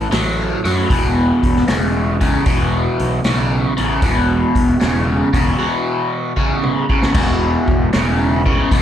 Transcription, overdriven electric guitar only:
0.11 A2 F#3
0.64 A2 F#3
0.90 E2 B2
1.68 E2 C#3
2.21 E2 C#3
2.46 E2 B2
3.25 E2 C#3
3.77 E2 C#3
4.03 E2 B2
4.80 E2 C#3
5.34 E2 C#3
5.59 E2 B2
6.37 E2 C#3
6.90 E2 C#3
7.15 E2 B2
7.93 E2 C#3
8.45 E2 C#3
8.72 E2 B2

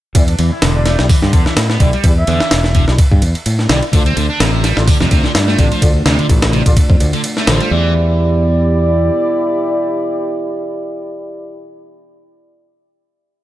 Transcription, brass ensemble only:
0.15 E4 G4 D5
0.99 E4 G4 D5
1.80 E4 G4 D5
2.04 E4 G4 D5
2.88 E4 G4 D5
3.70 E4 G4 D5
3.93 F4 A4 D5
4.77 F4 A4 D5
5.59 F4 A4 D5
5.82 F4 A4 D5
6.66 F4 A4 D5
7.48 F4 A4 C5
7.71 E4 G4 D5

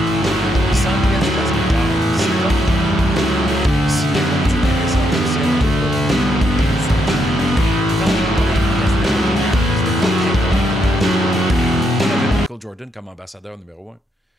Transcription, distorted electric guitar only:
Already playing: A2 E3
0.22 A2 F#3
0.54 A2 F#3
0.72 A2 G3
1.22 A2 F#3
1.52 A2 F#3
1.69 A2 E3
2.18 A2 F#3
2.49 A2 F#3
2.67 A2 G3
3.15 A2 F#3
3.47 A2 F#3
3.66 D3 A3
4.14 D3 B3
4.46 D3 B3
4.63 D3 C4
5.13 D3 B3
5.44 D3 B3
5.62 D3 A3
6.10 D3 B3
6.42 D3 B3
6.60 D3 C4
7.08 D3 B3
7.39 D3 B3
7.57 A2 E3
8.07 A2 F#3
8.37 A2 F#3
8.53 A2 G3
9.03 A2 F#3
9.36 A2 F#3
9.54 A2 E3
10.02 A2 F#3
10.35 A2 F#3
10.52 A2 G3
11.02 A2 F#3
11.33 A2 F#3
11.51 E2 B2
12.00 E2 C#3
12.30 E2 C#3

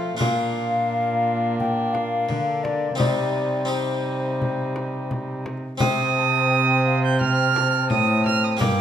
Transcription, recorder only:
Already playing: F5
0.19 F5
1.59 G5
1.93 F5
2.64 D5
2.99 D5
3.69 C5
5.81 G5
6.16 A5
6.51 G5
6.86 F5
7.20 G5
7.56 A5
8.60 G5

